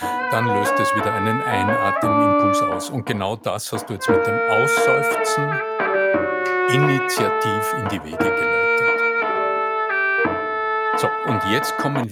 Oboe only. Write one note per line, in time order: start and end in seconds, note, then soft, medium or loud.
0.00 0.66 B4 medium
0.65 1.00 C#5 medium
0.99 1.52 A4 medium
1.51 1.70 B4 medium
1.69 1.98 C#5 medium
1.96 2.05 E5 medium
2.03 2.80 D5 medium
4.01 4.11 C5 medium
4.09 5.13 A#4 loud
5.11 5.45 A4 medium
5.46 5.54 A4 medium
5.52 5.62 G4 medium
5.60 5.81 A4 medium
5.80 5.88 G4 medium
5.86 5.95 A4 medium
5.94 6.07 G4 medium
6.07 6.15 G4 medium
6.14 7.16 F#4 loud
7.17 7.90 A4 loud
8.19 9.23 A#4 loud
9.21 9.92 A4 medium
9.90 10.26 G4 medium
10.25 11.27 A4 medium
11.28 12.01 A4 medium